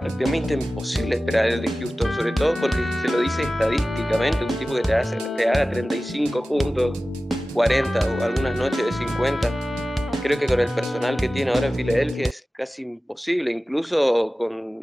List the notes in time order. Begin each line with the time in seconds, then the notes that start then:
Already playing: F#2 B2 B3 D4 A4
0.08 closed hi-hat, high conga
0.24 B1 B2 B3 D#4 A4, snare, muted conga
0.44 closed hi-hat, high conga
0.60 snare, closed hi-hat, muted conga, low conga
0.79 closed hi-hat
0.94 E2 E3 B3 G4, kick, closed hi-hat
0.98 D5
1.14 closed hi-hat
1.30 closed hi-hat, muted conga, high conga
1.50 closed hi-hat
1.66 snare, muted conga, high conga
1.85 closed hi-hat, low conga
2.01 G2 G4, kick, closed hi-hat, muted conga
2.20 E3, closed hi-hat
2.32 E3 B3 G4
2.37 G3 F#4 A4, kick, closed hi-hat, muted conga
2.55 closed hi-hat
2.72 E2, kick, closed hi-hat, muted conga, high conga
2.90 closed hi-hat, high conga
3.08 E4, snare
3.26 E2, closed hi-hat, high conga
3.43 G1, closed hi-hat, muted conga, low conga
3.62 closed hi-hat
3.76 A1 A3 D4 E4 G4 D5, kick, closed hi-hat
3.97 closed hi-hat
4.13 closed hi-hat, muted conga, high conga
4.32 kick, closed hi-hat
4.49 A3, snare, high conga
4.67 closed hi-hat, low conga
4.84 E2, kick, closed hi-hat, muted conga
5.03 A2, closed hi-hat
5.17 A3 E4 G4 E5, closed hi-hat
5.38 closed hi-hat
5.55 F#2, kick, closed hi-hat, muted conga, high conga
5.73 closed hi-hat, high conga
5.90 snare
6.09 closed hi-hat, high conga
6.25 snare, closed hi-hat, low conga
6.44 closed hi-hat
6.58 F#1 F#3 C#4 E4 A4, kick, closed hi-hat
6.62 muted conga
6.79 closed hi-hat
6.94 closed hi-hat, high conga
7.14 closed hi-hat
7.31 snare, muted conga, high conga
7.49 closed hi-hat, low conga
7.65 C#2 G4, kick, closed hi-hat, muted conga
7.85 F#2, closed hi-hat
7.99 F#3 C#4 E4, kick, closed hi-hat, muted conga
8.03 F#4 A4
8.20 closed hi-hat
8.36 F#1, kick, closed hi-hat, muted conga, high conga
8.54 closed hi-hat, high conga
8.72 E4, snare, muted conga
8.90 A1, closed hi-hat, high conga
9.07 A1, snare, closed hi-hat, low conga
9.26 closed hi-hat
9.40 B1 B2 B3 D4 A4, kick, closed hi-hat, muted conga
9.45 D4
9.61 closed hi-hat
9.77 closed hi-hat, high conga
9.97 kick, closed hi-hat
10.09 A#3
10.13 B3, snare, muted conga, high conga
10.32 closed hi-hat, low conga
10.47 F#2, kick, closed hi-hat, muted conga
10.67 B2, snare, closed hi-hat
10.82 B2 B3 D4 A4, closed hi-hat
11.02 closed hi-hat
11.19 F#2, kick, closed hi-hat, muted conga, high conga
11.37 closed hi-hat, high conga
11.53 B1 B2 B3 D#4 A4, snare, muted conga
11.74 closed hi-hat, high conga
11.90 closed hi-hat, muted conga, low conga
12.09 closed hi-hat
12.23 E2 E3 B3 G4 C#5, kick, closed hi-hat